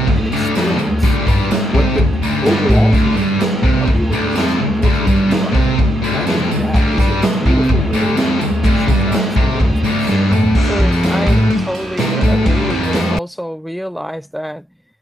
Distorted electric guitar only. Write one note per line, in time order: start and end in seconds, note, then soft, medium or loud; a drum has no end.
0.08 0.27 D2 medium
0.32 0.55 D2 medium
0.32 0.55 D3 loud
0.56 0.78 F2 medium
0.56 0.79 F3 loud
0.79 0.98 D2 medium
1.03 1.26 D2 loud
1.03 1.27 D3 loud
1.27 1.50 G2 medium
1.27 1.50 G3 loud
1.52 muted distorted electric guitar stroke medium
1.74 1.97 C3 medium
1.74 1.98 C4 medium
1.98 2.17 D2 medium
2.22 2.44 D2 medium
2.22 2.46 D3 medium
2.44 2.68 G2 medium
2.44 2.69 G3 loud
2.68 2.92 A2 loud
2.68 2.93 A3 loud
2.93 3.16 D2 medium
2.93 3.17 D3 loud
3.16 3.40 G2 medium
3.16 3.40 G3 medium
3.40 muted distorted electric guitar stroke medium
3.63 3.87 C3 medium
3.63 3.87 C4 medium
3.87 4.07 D2 medium
4.11 4.34 D2 medium
4.11 4.36 D3 loud
4.35 4.59 F2 medium
4.35 4.59 F3 loud
4.60 4.79 D2 medium
4.83 5.06 D2 medium
4.83 5.07 D3 medium
5.07 5.30 G2 medium
5.07 5.31 G3 loud
5.30 muted distorted electric guitar stroke medium
5.52 5.77 C3 loud
5.52 5.77 C4 loud
5.79 5.98 D2 medium
6.02 6.25 D2 medium
6.02 6.26 D3 loud
6.25 6.49 F2 medium
6.25 6.50 F3 loud
6.50 6.69 D2 medium
6.74 6.97 D2 medium
6.74 6.98 D3 loud
6.99 7.21 G2 medium
6.99 7.22 G3 loud
7.23 muted distorted electric guitar stroke medium
7.46 7.69 C3 medium
7.46 7.70 C4 medium
7.70 7.89 D2 medium
7.93 8.16 D2 medium
7.93 8.17 D3 loud
8.17 8.40 F2 medium
8.17 8.41 F3 loud
8.40 8.60 D2 medium
8.64 8.87 D2 loud
8.64 8.88 D3 loud
8.89 9.12 G2 medium
8.89 9.12 G3 medium
9.13 muted distorted electric guitar stroke medium
9.36 9.59 C3 medium
9.36 9.59 C4 medium
9.61 9.79 D2 medium
9.84 10.07 D2 loud
9.84 10.08 D3 loud
10.08 10.31 G2 medium
10.08 10.32 G3 loud
10.32 10.55 A2 medium
10.32 10.56 A3 loud
10.55 10.79 D2 medium
10.55 10.79 D3 medium
10.79 11.26 F2 medium
10.79 11.27 F3 medium
11.28 11.50 A2 medium
11.28 11.51 A3 loud
11.51 muted distorted electric guitar stroke soft
11.99 12.22 C3 medium
11.99 12.23 C4 loud
12.23 12.46 A2 medium
12.23 12.47 A3 loud
12.47 12.70 D2 medium
12.47 12.70 D3 medium
12.71 13.18 F2 medium
12.71 13.19 F3 medium